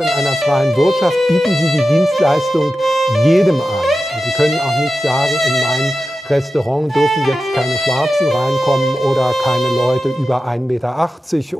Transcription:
0.07 E5
0.42 D5
0.75 C5
1.10 B4
1.45 E5
1.78 D5
2.12 C5
2.18 D5
2.26 C5
2.81 C5
3.15 D5
3.42 D5
3.50 C5
3.83 E5
4.11 F5
4.18 E5
4.52 F5
4.87 E5
6.91 A4
7.25 G4
7.33 F4
7.40 G4
7.54 F5
7.61 E5
7.96 D5
8.31 C5
8.98 C5

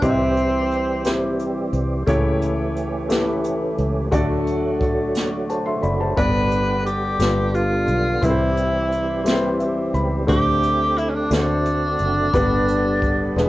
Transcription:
0.01 C2 C3 E3 G3 C4 E4 G4 D#5, kick, closed hi-hat
0.10 E5
0.37 closed hi-hat
0.71 closed hi-hat
1.04 C4 E4 G4 C5, snare, closed hi-hat
1.39 closed hi-hat
1.73 C2, closed hi-hat
2.07 C#2 C#3 E3 A3 C#4 E4 G4 C#5, kick, closed hi-hat
2.42 closed hi-hat
2.76 closed hi-hat
3.09 A3 E4 G4 B4, snare, closed hi-hat
3.44 closed hi-hat
3.78 C#2, closed hi-hat
4.11 D2 D3 F#3 A3 D4 F#4 D5, kick, closed hi-hat
4.47 closed hi-hat
4.81 kick, closed hi-hat
5.15 snare, closed hi-hat
5.49 C5 A5, closed hi-hat
5.66 E5 C6
5.82 F#1 D5 B5, closed hi-hat
6.00 C5 A5
6.17 G1 G2 D3 G3 B3 D4 G4 B4 D5, kick, closed hi-hat
6.51 closed hi-hat
6.86 G4, closed hi-hat
7.19 G1 G2 D3 G3 B3 D4 F4 B4, snare, closed hi-hat
7.54 F4, closed hi-hat
7.87 B1, closed hi-hat
8.22 C2 C3 E3 G3 C4 E4 G4 B4, kick, closed hi-hat
8.30 C5
8.57 closed hi-hat
8.92 closed hi-hat
9.24 G3 C4 E4 B4, snare, closed hi-hat
9.32 C5
9.60 E5, closed hi-hat
9.94 C#2 B5, closed hi-hat
10.27 D2 D3 A3 C4 D4 G4 C5, kick, closed hi-hat
10.63 closed hi-hat
10.98 E4, closed hi-hat
11.09 C#4
11.15 D4
11.30 D2 D3 A3 C4 D4 F4 F#4 B4, snare, closed hi-hat
11.38 F#4 C5
11.65 closed hi-hat
11.99 F#1, closed hi-hat
12.33 G1 G2 D3 G3 A#3 B3 D4 G4 B4, kick, closed hi-hat
12.40 B3
12.68 closed hi-hat
13.02 kick, closed hi-hat
13.36 E1 E3 G#3 B3 D4 E4 G#4 B4, snare

